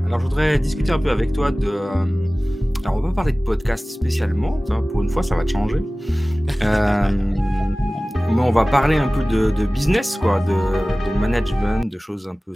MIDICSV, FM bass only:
0, 0, Header, 1, 2, 480
1, 0, Start_track
1, 0, Key_signature, -4, "minor"
1, 0, Tempo, 517241
1, 1084, Time_signature, 4, 2, 24, 8
1, 10976, End_track
2, 0, Start_track
2, 0, Title_t, "FM bass"
2, 0, Program_c, 0, 39
2, 0, Note_on_c, 0, 41, 92
2, 265, Note_on_c, 0, 29, 98
2, 279, Note_off_c, 0, 41, 0
2, 430, Note_off_c, 0, 29, 0
2, 505, Note_on_c, 0, 27, 95
2, 670, Note_off_c, 0, 27, 0
2, 745, Note_on_c, 0, 29, 100
2, 1042, Note_off_c, 0, 29, 0
2, 1084, Note_on_c, 0, 29, 99
2, 1405, Note_off_c, 0, 29, 0
2, 1465, Note_on_c, 0, 29, 96
2, 1538, Note_off_c, 0, 29, 0
2, 1804, Note_on_c, 0, 41, 95
2, 2185, Note_on_c, 0, 29, 101
2, 2199, Note_off_c, 0, 41, 0
2, 2350, Note_off_c, 0, 29, 0
2, 2425, Note_on_c, 0, 27, 96
2, 2590, Note_off_c, 0, 27, 0
2, 2665, Note_on_c, 0, 29, 98
2, 2962, Note_off_c, 0, 29, 0
2, 3004, Note_on_c, 0, 27, 99
2, 3325, Note_off_c, 0, 27, 0
2, 3385, Note_on_c, 0, 27, 95
2, 3458, Note_off_c, 0, 27, 0
2, 3724, Note_on_c, 0, 39, 94
2, 4105, Note_on_c, 0, 27, 99
2, 4118, Note_off_c, 0, 39, 0
2, 4270, Note_off_c, 0, 27, 0
2, 4345, Note_on_c, 0, 37, 94
2, 4510, Note_off_c, 0, 37, 0
2, 4585, Note_on_c, 0, 27, 98
2, 4882, Note_off_c, 0, 27, 0
2, 4924, Note_on_c, 0, 27, 102
2, 5245, Note_off_c, 0, 27, 0
2, 5305, Note_on_c, 0, 27, 94
2, 5378, Note_off_c, 0, 27, 0
2, 5644, Note_on_c, 0, 39, 91
2, 6025, Note_on_c, 0, 27, 81
2, 6039, Note_off_c, 0, 39, 0
2, 6265, Note_on_c, 0, 34, 87
2, 6279, Note_off_c, 0, 27, 0
2, 6430, Note_off_c, 0, 34, 0
2, 6505, Note_on_c, 0, 27, 83
2, 6802, Note_off_c, 0, 27, 0
2, 6844, Note_on_c, 0, 29, 100
2, 7165, Note_off_c, 0, 29, 0
2, 7225, Note_on_c, 0, 29, 94
2, 7298, Note_off_c, 0, 29, 0
2, 7564, Note_on_c, 0, 41, 98
2, 7945, Note_on_c, 0, 29, 98
2, 7959, Note_off_c, 0, 41, 0
2, 8110, Note_off_c, 0, 29, 0
2, 8186, Note_on_c, 0, 27, 94
2, 8351, Note_off_c, 0, 27, 0
2, 8425, Note_on_c, 0, 29, 97
2, 8722, Note_off_c, 0, 29, 0
2, 8764, Note_on_c, 0, 29, 101
2, 9085, Note_off_c, 0, 29, 0
2, 9145, Note_on_c, 0, 29, 94
2, 9218, Note_off_c, 0, 29, 0
2, 9484, Note_on_c, 0, 41, 95
2, 9865, Note_on_c, 0, 29, 97
2, 9879, Note_off_c, 0, 41, 0
2, 10030, Note_off_c, 0, 29, 0
2, 10105, Note_on_c, 0, 27, 96
2, 10270, Note_off_c, 0, 27, 0
2, 10345, Note_on_c, 0, 29, 101
2, 10642, Note_off_c, 0, 29, 0
2, 10685, Note_on_c, 0, 27, 100
2, 10976, Note_off_c, 0, 27, 0
2, 10976, End_track
0, 0, End_of_file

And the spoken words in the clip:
Alors, je voudrais discuter un peu avec toi de alors, on va pas parler de podcast spécialement. pour une fois, ça va te changer. Euh, mais on va parler un peu de, business, quoi, de, management, de choses un peu